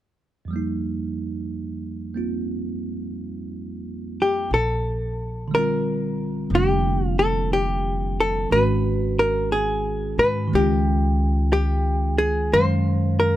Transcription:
0.45 F2 F3
0.51 G3 A#3
0.56 D#4
2.14 A#3 C4 F4
4.22 G4
4.51 A#1 A4
5.48 D3 G3
5.55 C4 A#4
5.59 F4
6.50 F1 F3 A#3
6.54 D4 G4
7.19 A4
7.53 G4
8.20 A4
8.50 G#1 D#3 G#3 B4
8.54 C#4 F#4
9.19 A#4
9.52 G#4
10.18 G#2 B4
10.48 D#3
10.52 C#2 G#3 C#4 G4
10.60 F4
11.53 G4
12.18 G#4
12.53 F#2 D#3 G#3 C#4 C5 F5
13.20 A#4

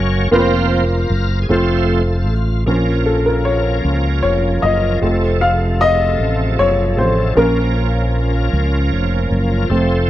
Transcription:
Already playing: F#1 F#3 A#3 C#4 F#4 C#5
0.31 F1 F3 A#3 C4 F4 A#4 B4
0.40 C5
1.10 F#1
1.42 G#4
1.49 F1 F3 A3 C4 F4 A4 C5
2.27 A1
2.66 A#1 F3 A#3 C#4 F4 A#4
3.06 A4
3.26 A#4
3.45 C#5
3.85 C#2
4.23 F1 C#5
4.62 F#1 D#5
5.01 F1 C3 F3 A3 C4 F4 A4
5.41 F5
5.81 D#5
6.19 A1
6.59 F#1 C#5
6.97 A1 F3 A3 C4 C5
7.35 A#1 F3 A#3 C#4 A#4
8.53 C#2
8.92 F1
9.31 F#1
9.69 F1 F3 A3 C4 A4

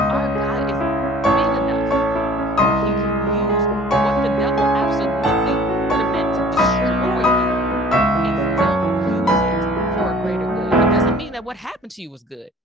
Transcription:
Already playing: C#2 D#5 D#6
0.13 C#4
0.35 G#4
0.58 C#4
0.80 E4
1.03 C#4
1.24 A1 C#5 A5 C#6
1.48 C#4
1.71 A4
1.91 C#4 C#5 A5 C#6
2.15 E4
2.38 C#4
2.58 C2 D#5 C6 D#6
2.82 G#3
3.04 G#4
3.27 G#3
3.49 G#4
3.71 G#3
3.91 C#2 C#5 G#5 C#6
4.16 C#4
4.38 G#3
4.58 C#4 G#4 G#5
4.82 E4
5.04 C#4
5.24 A1 A4 F#5 A5
5.47 C#4
5.69 F#4
5.90 C#4 C#5 A5 C#6
6.14 E4
6.37 C#4
6.57 B1 D#5 B5 D#6
6.82 B3
7.04 F#4
7.24 B3 D#5 B5 D#6
7.49 D#4
7.71 B3
7.91 C#2 E5 C#6 E6
8.15 E3
8.38 G#3 C#4
8.58 F#2 C#5 A5 C#6
8.83 E3
9.05 A3 C#4
9.27 B1 B4 G#5 B5
9.52 E3
9.76 G#3 E4
9.98 B1 F#4 D#5 F#5
10.23 F#3
10.48 A3 D#4
10.71 E1 B1 E3 G#3 B3 E4 G#5

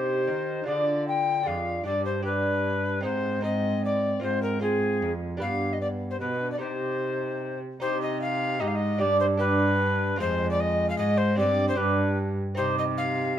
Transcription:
Already playing: C3 D#4 G4 C5
0.27 D#3
0.64 D4 F4 G#4 D5
0.68 D3
1.08 G5
1.43 F2 D4 F4 G#4 F5
1.47 F2
1.84 G2 D4 G4 D5
1.88 G2
2.05 C5
2.22 D4 G4 B4
3.01 G#2 C4 D#4 C5
3.41 C4 D#4 C5 D#5
3.85 D5
4.20 G#2 C4 F4 C5
4.42 A#4
4.60 C4 F4 G#4 C5
5.01 F2
5.37 G2 D4 G4 B4
5.41 B3 F5
5.73 D#5
5.81 B3 D5
6.10 C5
6.20 B2 B3 B4
6.40 D4
6.52 D5
6.58 C3 D#4 G4 C5
7.80 C3 D#4 G4 C5
8.02 D#5
8.21 F5
8.59 G#2 D#4 G4 D#5
8.67 F5
8.75 D#5
8.98 G2 D4 G4 D5
9.20 C5
9.37 D4 G4 B4
10.16 F2 G#3 C4 F4 G#4 C5
10.20 F2
10.51 D5
10.60 D#5
10.89 F5
10.98 G#2 D#5
11.17 C5
11.35 G2 C4 D4 G4 D5
11.69 C5
11.75 G2 D4 G4 B4
11.79 G2
12.55 C3 C4 D#4 G4 C5
12.78 D#5
12.97 F5

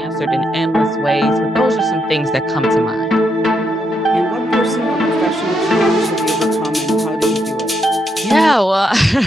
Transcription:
Already playing: E4 A4 A5
0.27 G5
0.74 A3 E4 A4 A5
1.08 G5
1.22 A3 E4 A4 G5
1.55 A3 E4 A4
1.79 G5
2.26 riser
2.63 A3 E4 A4
3.11 A3 E4 A4
3.44 A3 E4 A4
4.05 G5
4.52 A3 E4 A4 A5
5.00 A3 E4 A4
5.71 A3 E4 A4
5.81 A3 E4 G4
6.04 shaker
6.18 closed hi-hat, shaker
6.27 open hi-hat, shaker
6.41 A3 E4 A4, closed hi-hat, shaker
6.52 shaker
6.65 closed hi-hat
6.75 open hi-hat, shaker
6.88 A3 E4 A4, closed hi-hat, shaker
6.99 shaker
7.22 A3 E4 A4, open hi-hat, shaker
7.36 closed hi-hat, shaker
7.46 shaker
7.59 closed hi-hat
7.68 open hi-hat, shaker
7.83 G5, closed hi-hat, shaker
7.92 shaker
8.07 closed hi-hat, shaker
8.17 open hi-hat, shaker
8.30 A3 E4 A4 A5, closed hi-hat, shaker
8.40 shaker

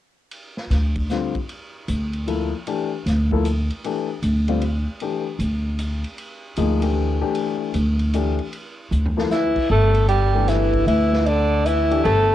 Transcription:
0.31 ride
0.57 snare
0.70 D2, snare, hi-hat pedal, ride
0.95 kick, ride
1.09 D3 G3 C4 F4, snare, hi-hat pedal
1.35 kick, ride
1.49 ride
1.88 D2, hi-hat pedal, ride
2.13 ride
2.27 F3 A#3 E4 A4, ride
2.67 E3 A3 D4 G4, ride
3.06 D2, snare, hi-hat pedal, ride
3.31 F3 A#3 E4 A4, kick
3.45 hi-hat pedal, ride
3.70 ride
3.84 E3 A3 D4 G4, ride
4.23 D2, hi-hat pedal, ride
4.48 D3 G3 C4 F4, ride
4.62 ride
5.00 E3 A3 D4 G4, ride
5.39 D2, hi-hat pedal, ride
5.79 hi-hat pedal, ride
6.04 ride
6.18 ride
6.56 D2 F3 A#3 D#4 G#4, hi-hat pedal, ride
6.82 E3 A3 D4 G4, ride
7.21 E3 A3 D4 G4
7.35 ride
7.74 D2, hi-hat pedal, ride
7.99 ride
8.13 E3 A3 D4 G4, hi-hat pedal, ride
8.38 ride
8.52 ride
8.91 D2, hi-hat pedal
9.05 floor tom
9.17 F3 A#3 E4 A4, snare
9.30 E3 E4, snare, hi-hat pedal
9.56 kick, crash
9.70 G1 A3 A4
9.94 ride
10.08 G3 G4, hi-hat pedal, ride
10.34 E3 A3 D4 G4
10.48 E3 E4, snare, hi-hat pedal, ride
10.73 kick, ride
10.86 D2 E3 E4, ride
11.13 snare
11.26 D3 D4, ride
11.66 E3 E4, hi-hat pedal, ride
11.91 E3 A3 D4 G4, ride
12.03 G1 A3 A4, ride

